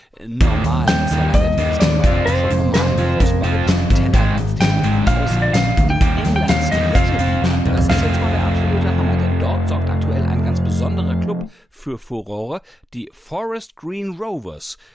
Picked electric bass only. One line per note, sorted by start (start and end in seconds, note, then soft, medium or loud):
0.41 0.58 D#2 medium
0.64 0.81 D#2 medium
0.87 1.04 D#2 medium
1.11 1.28 D#2 medium
1.34 1.51 D#2 medium
1.57 1.75 D#2 medium
1.82 1.98 D#2 medium
2.03 2.21 F1 medium
2.27 2.44 F1 medium
2.50 2.68 F1 medium
2.73 2.91 F1 medium
2.96 3.13 F1 medium
3.20 3.38 F1 medium
3.43 3.61 F1 medium
3.66 3.84 F1 medium
3.91 4.08 G1 medium
4.14 4.31 G#1 medium
4.37 4.54 G#1 medium
4.60 4.78 G#1 medium
4.83 5.01 G#1 medium
5.07 5.24 A#1 medium
5.30 5.48 A#1 medium
5.53 5.71 A#1 medium
5.77 5.95 D2 medium
6.00 6.18 D#2 medium
6.25 6.42 D#2 medium
6.49 6.66 D#2 medium
6.73 6.90 E2 medium
6.95 7.13 F1 medium
7.18 7.36 F1 medium
7.42 7.59 F1 medium
7.65 7.83 F1 medium
7.89 11.22 F1 medium